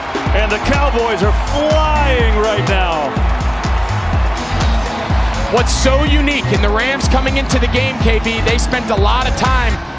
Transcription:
Already playing: G#4 F#5 D#6
0.15 snare
0.25 F#2 A3 B3 E4 G#4 A4 B4 E5 G#5, kick, closed hi-hat
0.39 closed hi-hat
0.50 muted clean electric guitar stroke, open hi-hat
0.63 F#1 G#4 A4 B4 E5
0.74 kick, clap, closed hi-hat
0.87 muted clean electric guitar stroke, closed hi-hat
0.99 cross-stick, open hi-hat
1.12 E5, closed hi-hat
1.23 F#2 E5, kick, closed hi-hat
1.36 muted clean electric guitar stroke, closed hi-hat
1.47 F#1 C#5, muted clean electric guitar stroke, open hi-hat
1.60 muted fingered electric bass stroke, muted clean electric guitar stroke, closed hi-hat
1.71 F#1 G#4 A4 B4 E5, kick, clap, closed hi-hat
1.84 B1, closed hi-hat
1.95 A3 C4 D#4 F#4 A4 B4 C5 D#5, open hi-hat
2.20 B1, kick, closed hi-hat
2.32 closed hi-hat
2.44 B4, muted clean electric guitar stroke, open hi-hat
2.56 B2 A4 B4 C5 D#5
2.68 kick, clap, closed hi-hat
2.81 muted clean electric guitar stroke, closed hi-hat
2.92 open hi-hat
3.05 A4, closed hi-hat
3.16 E2 D#3 G#3 B3 F#4 G#4 F#5, kick, closed hi-hat
3.29 muted clean electric guitar stroke, muted fingered electric bass stroke, closed hi-hat
3.40 B1, muted clean electric guitar stroke, kick, open hi-hat
3.53 muted clean electric guitar stroke, muted fingered electric bass stroke, closed hi-hat
3.64 E1 F#4 G#4 D#5 E5, kick, clap, closed hi-hat
3.78 closed hi-hat
3.89 G#2, open hi-hat
4.02 E1
4.13 F#2 A3 B3 E4 G#4 A4 B4 E5 G#5, kick, closed hi-hat
4.26 closed hi-hat
4.37 muted clean electric guitar stroke, open hi-hat
4.50 F#1 G#4 A4 B4 E5
4.61 kick, clap, closed hi-hat
4.74 muted clean electric guitar stroke, closed hi-hat
4.86 cross-stick, open hi-hat
4.99 E5, closed hi-hat
5.10 F#2 E5, kick, closed hi-hat
5.23 muted clean electric guitar stroke, closed hi-hat
5.34 F#1 C#5, muted clean electric guitar stroke, open hi-hat
5.47 muted clean electric guitar stroke, muted fingered electric bass stroke, closed hi-hat
5.58 F#1 G#4 A4 B4 E5, kick, clap, closed hi-hat
5.71 B1 E5, closed hi-hat
5.82 A3 C4 D#4 F#4 A4 B4 C5 D#5, open hi-hat
6.07 B1, kick, closed hi-hat
6.20 closed hi-hat
6.31 muted clean electric guitar stroke, open hi-hat
6.43 B2 A4 B4 C5 D#5
6.55 kick, clap, closed hi-hat
6.67 muted clean electric guitar stroke, closed hi-hat
6.80 open hi-hat
6.92 closed hi-hat
7.02 E2 D#3 G#3 B3 F#4 G#4 F#5, muted clean electric guitar stroke, kick, closed hi-hat
7.16 muted clean electric guitar stroke, muted fingered electric bass stroke, clap, closed hi-hat
7.27 B1, muted clean electric guitar stroke, kick, open hi-hat
7.41 muted clean electric guitar stroke, closed hi-hat
7.51 F#4 G#4 D#5 E5, kick, clap, closed hi-hat
7.65 E2, closed hi-hat
7.76 G#2, cross-stick, open hi-hat
7.99 F#2 A3 B3 E4 G#4 A4 B4 E5 G#5, kick, closed hi-hat
8.13 closed hi-hat
8.24 muted clean electric guitar stroke, open hi-hat
8.37 F#1 G#4 A4 B4 E5
8.48 kick, clap, closed hi-hat
8.62 muted clean electric guitar stroke, closed hi-hat
8.73 cross-stick, open hi-hat
8.86 E5, closed hi-hat
8.97 F#2 E5, kick, closed hi-hat
9.10 muted clean electric guitar stroke, closed hi-hat
9.21 F#1 C#5, muted clean electric guitar stroke, open hi-hat
9.34 muted fingered electric bass stroke, muted clean electric guitar stroke, closed hi-hat
9.45 F#1 G#4 A4 B4 E5, kick, clap, closed hi-hat
9.58 B1, closed hi-hat
9.70 A3 C4 D#4 F#4 A4 B4 C5 D#5, open hi-hat

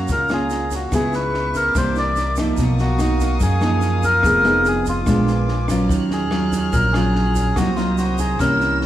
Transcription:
Already playing: F#3 F#4 F5 A#5
0.08 C#2 C#3 A#4, kick, snare, shaker
0.28 A#3 C#4 F4, cross-stick, snare, shaker
0.33 G#4
0.50 snare, shaker
0.71 F#4, kick, snare, shaker
0.91 C#2 C#3 B3 E4 G#4 B4 E5 C#6, kick, cross-stick, snare, shaker
1.13 B4, snare, shaker
1.34 snare
1.54 A#4, kick, snare, shaker
1.73 C2 C3 E3 A#3 D4 A#4 D6, kick, cross-stick, snare, shaker
1.77 C5
1.96 D5, snare, shaker
2.16 snare, shaker
2.36 F3 A#3 D#4, kick, cross-stick, snare, shaker
2.57 B1 B2 F5 C#6 D#6, kick, snare, shaker
2.79 F#4, snare, shaker
2.99 A#3 D#4, cross-stick, snare, shaker
3.20 kick, snare, shaker
3.39 F#2 G#4, kick, snare, shaker
3.61 F3 A#3 D#4, cross-stick, snare, shaker
3.81 snare, shaker
4.03 A#4, kick, snare, shaker
4.23 F1 F3 B3 D#4 G#4, kick, cross-stick, snare, shaker
4.44 B3 D#4 G#4, snare, shaker
4.65 G#4, snare, shaker
4.86 F4, kick, snare, shaker
5.06 A#1 A#2 G#3 B3 D4 B4 G#5 D6, kick, cross-stick, snare, shaker
5.27 snare, shaker
5.48 snare
5.68 F#3 C#4 F4, kick, cross-stick, snare, shaker
5.88 D#2 D#3 C#5 F6 F#6, kick, snare, shaker
6.11 G#4, snare, shaker
6.30 F#3 C#4 F4, cross-stick, snare
6.52 kick, snare, shaker
6.72 A#1 A#2 A#4, kick, snare, shaker
6.92 F#3 C#4 F4 G#4, cross-stick, snare, shaker
7.15 snare
7.35 kick, snare, shaker
7.55 C2 C3 F#3 A#3 D#4 F#4 C5 A#5 D#6, kick, cross-stick, snare, shaker
7.76 F#3 A#3 D#4 F4, snare, shaker
7.98 F#4, snare, shaker
8.18 G#4, kick, snare, shaker
8.39 C2 C3 E3 A#3 C#4 A#4 C#5 E6, kick, cross-stick, snare, shaker
8.60 snare, shaker
8.81 snare

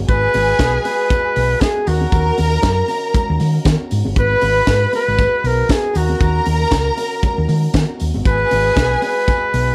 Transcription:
Already playing: F#4
0.08 G#1 G#3 G#4 B4 G#5, kick, closed hi-hat, tambourine
0.34 G#1, open hi-hat, tambourine, muted conga
0.59 B1, kick, snare, closed hi-hat, tambourine, high conga
0.84 B4, open hi-hat, tambourine, muted conga
1.10 kick, closed hi-hat, tambourine, muted conga
1.36 B1, open hi-hat, tambourine, muted conga
1.61 G#4, kick, snare, closed hi-hat, tambourine, high conga
1.87 D#2 D#3 C#4 F#4 A#4 A#5, open hi-hat, tambourine
2.01 high conga
2.12 D#2, kick, closed hi-hat, tambourine
2.37 D#2, open hi-hat, tambourine, muted conga
2.63 F#2, kick, snare, closed hi-hat, tambourine, high conga
2.88 open hi-hat, tambourine, muted conga
3.14 kick, closed hi-hat, tambourine, muted conga, low conga
3.30 D#2
3.40 D#3, open hi-hat, tambourine, muted conga, low conga
3.65 D#3, kick, snare, closed hi-hat, tambourine, high conga
3.91 G#2, open hi-hat, tambourine
4.05 G1, high conga
4.15 G#1 G#3 F#4 B4 B5, kick, closed hi-hat
4.20 B4
4.41 G#1, open hi-hat, muted conga
4.67 G#2, kick, snare, closed hi-hat, tambourine, high conga
4.93 B4, open hi-hat, tambourine, muted conga
5.08 G#1
5.18 kick, closed hi-hat, tambourine, muted conga
5.44 B1 A#4, open hi-hat, tambourine, muted conga
5.69 G#4, kick, snare, closed hi-hat, tambourine, high conga
5.93 D#2 D#3 C#4 F#4 A#4 A#5, open hi-hat, tambourine
6.09 high conga
6.20 D#2, kick, closed hi-hat, tambourine
6.45 D#2, open hi-hat, muted conga
6.71 C#2, kick, snare, closed hi-hat, tambourine, high conga
6.97 open hi-hat, tambourine, muted conga
7.23 kick, closed hi-hat, tambourine, muted conga, low conga
7.38 D#2
7.48 D#3, open hi-hat, tambourine, low conga
7.74 D#3, kick, snare, closed hi-hat, tambourine, high conga
8.00 D#2, open hi-hat, tambourine
8.14 G1, high conga
8.24 G#1 G#3 G#4 B4 G#5, kick, closed hi-hat, tambourine
8.51 G#1, open hi-hat, muted conga
8.76 B1, kick, snare, closed hi-hat, tambourine, high conga
9.02 B4, open hi-hat, tambourine, muted conga
9.28 kick, closed hi-hat, tambourine, muted conga
9.54 B1, open hi-hat, tambourine

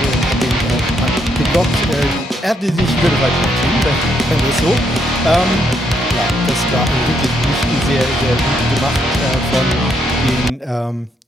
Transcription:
0.03 D#1 D#2 A#2, kick, crash
0.13 D#1 D#2 A#2, kick
0.23 F1 F2 C3, kick, crash
0.32 D#1 D#2 A#2, kick
0.41 D#1 D#2 A#2, snare, crash
0.51 D#1 D#2 A#2, kick
0.60 D#1 D#2 A#2, kick, crash
0.70 D#1 D#2 A#2, kick, snare
0.79 D#1 D#2 A#2, kick, crash
0.89 D#1 D#2 A#2, kick
0.98 D#1 D#2 A#2, kick, crash
1.08 B1 B2 F#3, kick
1.17 D#1 D#2 A#2, snare, crash
1.26 D#1 D#2 A#2, kick
1.36 D#1 D#2 A#2, kick, crash
1.45 D#1 D#2 A#2, kick
1.54 D#1 D#2 A#2, kick, crash
1.63 D#1 D#2 A#2, kick
1.74 C#2 C#3 G#3, kick, crash
1.83 D#1 D#2 A#2, kick
1.92 D#1 D#2 A#2, snare, crash
2.02 F#1 F#2 C#3, kick
2.11 crash
2.30 snare
2.68 high tom
2.78 D#1 D#2 A#2
2.88 D#1 D#2 A#2, high tom
2.97 D#1 D#2 A#2
3.06 C#2 C#3 G#3, mid tom
3.17 F1 F2 C3 F3
3.44 B1 B2 F#3 B3, floor tom
3.63 D#1 D#2 A#2, floor tom
3.74 F1 F2 C3
3.82 D#1 D#2 A#2 D#3 F#3 A#3 D#4, kick, crash
4.01 D#1 D#2 A#2, crash
4.20 D#1 D#2 A#2, snare, crash
4.39 D#2 A#2 D#3, kick, crash
4.58 A#1 D#2 A#2, kick, crash
4.77 D#1 D#2 A#2, kick, crash
4.96 D#1 D#2 A#2 D#3, snare, crash
5.06 snare
5.15 D#1 D#2 A#2, crash
5.34 D#1 D#2 A#2 D#3 F#3 A#3 D#4, kick, crash
5.53 D#1 D#2 A#2, crash
5.72 B1 D#2 A#2, snare, crash
5.91 D#2 A#2 D#3, kick, crash
6.10 A#1 A#2 F3 A#3, kick, crash
6.29 A#1 A#2 F3, kick, crash
6.48 A#1 A#2 F3 A#3, snare, crash
6.67 D2 A#2 F3, crash
6.87 D#1 D#2 A#2 D#3 F#3 A#3 D#4, kick, crash
7.06 D#1 D#2 A#2, crash
7.24 D#1 D#2 A#2, snare, crash
7.43 D#2 A#2 D#3, kick, crash
7.62 A#1 D#2 A#2, kick, crash
7.82 D#1 D#2 A#2, kick, crash
8.01 D#1 D#2 A#2 D#3, snare, crash
8.11 snare
8.20 D#1 D#2 A#2, crash
8.39 D#1 D#2 A#2 D#3 F#3 A#3 D#4, kick, crash
8.58 D#1 D#2 A#2, crash
8.77 D#1 D#2 A#2, snare, crash
8.96 D#2 A#2 D#3, kick, crash
9.14 A#1 D#2 A#2, kick, crash
9.33 D#1 D#2 A#2, kick, crash
9.52 B1 B2 F#3 B3, snare
9.71 D2 B2 F#3, floor tom
9.90 D#1 D#2 A#2 D#3 F#3 A#3 D#4, kick, crash
10.09 D#1 D#2 A#2, crash
10.28 D#1 D#2 A#2, snare, crash

